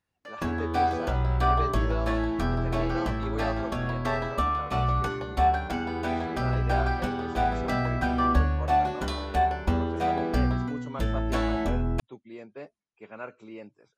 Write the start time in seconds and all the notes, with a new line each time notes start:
0.25 D5
0.41 E2 E4 C#5
0.58 B3
0.74 E3 G3 B3 E4 G4 B4 G5
0.91 B3 E4
1.07 B1 F#3 G3 B4
1.25 E4
1.40 G2 B3 E4 G4 B4 D5 G5
1.57 E4
1.73 A1 A2 A3 C#5
1.90 C#4
2.06 E3 A3 C#4 E4 C#5 A5
2.24 E4
2.39 E1 E2 G4 E5
2.57 E4
2.72 E3 A3 C#4 E4 C#5 A5
2.89 G4 F#5
3.06 A1 A2 E4 E5
3.23 C#4
3.38 E3 A3 C#4 E4 G4 C#5 A5
3.56 C#4
3.72 E1 B2 A3 C#5
3.89 E4
4.05 C#3 A3 E4 G4 C#5 E5 A5
4.22 E4
4.38 D2 D3 A3 D5
4.55 D4
4.70 B1 D3 A3 D4 F#4 D5 A5
4.89 D4
5.04 C#2 G2 D4 F#5
5.21 D4
5.37 D2 F#2 A3 F#4 D5 A5
5.54 D4 G5
5.70 E2 G3 F#5
5.87 B3
6.03 E3 G3 B3 E4 B4 G5
6.20 E4
6.36 B1 B2 G4 E5
6.53 E4
6.69 E3 G3 B3 E4 B4 G5
6.86 G4 G5
7.02 E2 G3 F#5
7.19 B3
7.35 A1 E3 G3 B3 E4 B4 G5
7.52 E4
7.68 B1 B2 G4 E5
7.85 E4
8.01 C#2 E3 G3 B3 E4 B4 G5
8.18 G4 D5
8.34 D2 D3 D4 C#5
8.68 D3 A3 D4 F#4 D5 A5
8.85 D4 F#4
9.01 C#2 G2 G3 B4
9.08 A3
9.18 D4
9.34 D2 F#2 A3 D4 F#4 A4 D5 A5
9.51 D4
9.67 E2 G3 B4
10.00 E3 G3 B3 E4 B4 G5
10.18 E4
10.33 B1 B2 G4
10.51 E4
10.68 B4
10.99 A1 A2 A4
11.32 E3 A3 C#4 E4 C#5 F#5 A5
11.65 E1 E2 E5